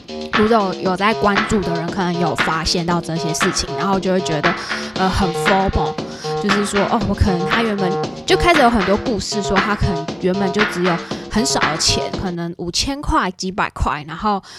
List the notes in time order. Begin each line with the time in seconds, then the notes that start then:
0.08 D#2, open hi-hat, shaker
0.21 closed hi-hat, shaker
0.34 D#1, kick, clap, shaker
0.47 closed hi-hat, shaker
0.60 C#2, open hi-hat, shaker
0.73 closed hi-hat, shaker
0.86 kick, shaker
0.98 closed hi-hat, shaker
1.11 C#3, open hi-hat, shaker
1.24 closed hi-hat, shaker
1.37 C#2, kick, clap, shaker
1.49 C#2, closed hi-hat, shaker
1.63 C#3, open hi-hat, shaker
1.75 closed hi-hat, shaker
1.88 C#2, kick, shaker
2.01 closed hi-hat, shaker
2.14 C#3, open hi-hat, shaker
2.26 closed hi-hat, shaker
2.39 C#2, kick, clap, shaker
2.52 closed hi-hat, shaker
2.65 C2, open hi-hat, shaker
2.78 closed hi-hat, shaker
2.90 C#2, kick, shaker
3.03 closed hi-hat, shaker
3.16 C#3, open hi-hat, shaker
3.29 closed hi-hat, shaker
3.42 C#2, kick, clap, shaker
3.54 C#2, closed hi-hat, shaker
3.68 C#3, open hi-hat, shaker
3.80 closed hi-hat, shaker
3.93 C#2, kick, shaker
4.05 closed hi-hat, shaker
4.19 C#3, open hi-hat, shaker
4.31 closed hi-hat, shaker
4.44 C#2, kick, clap, shaker
4.57 closed hi-hat, shaker
4.70 D2, clap, open hi-hat, shaker
4.83 closed hi-hat, shaker
4.96 D#2, kick, closed hi-hat, crash, shaker
5.09 shaker
5.21 D#3, open hi-hat, shaker
5.34 D#3, shaker
5.47 D#2, kick, clap, closed hi-hat, shaker
5.60 shaker
5.73 D#3, open hi-hat, shaker
5.86 shaker
5.98 D#2, kick, closed hi-hat, shaker
6.11 shaker
6.24 D#3, open hi-hat, shaker
6.37 shaker
6.50 D#2, kick, clap, closed hi-hat, shaker
6.63 shaker
6.75 D2, clap, open hi-hat, shaker
6.88 shaker
7.01 D#2, kick, closed hi-hat, shaker
7.14 shaker
7.26 D#3, open hi-hat, shaker
7.39 D#3, shaker
7.52 D#2, kick, clap, closed hi-hat, shaker
7.65 shaker
7.78 D#3, open hi-hat, shaker
7.91 shaker
8.03 D#2, kick, closed hi-hat, shaker
8.16 shaker
8.29 D#3, open hi-hat, shaker
8.42 shaker
8.55 D#2, kick, clap, closed hi-hat, shaker
8.68 shaker
8.80 C#2, clap, open hi-hat, shaker
8.93 shaker
9.06 kick, closed hi-hat, shaker
9.19 shaker
9.32 C#3, open hi-hat, shaker
9.44 C#3, shaker
9.57 C#2, kick, clap, closed hi-hat, shaker
9.70 shaker
9.83 C#3, open hi-hat, shaker
9.96 shaker
10.08 C#2, kick, closed hi-hat, shaker
10.21 shaker
10.34 C#3, open hi-hat, shaker
10.47 shaker
10.60 C#2, kick, clap, closed hi-hat, shaker
10.73 shaker
10.85 C2, clap, open hi-hat, shaker
10.98 shaker
11.11 C#2, kick, closed hi-hat, shaker
11.24 shaker
11.36 C#3, open hi-hat, shaker
11.49 C#3, shaker
11.62 C#2, kick, clap, closed hi-hat, shaker
11.75 shaker
11.88 C#3, open hi-hat, shaker
12.01 shaker
12.13 C#2, kick, closed hi-hat, shaker
12.26 shaker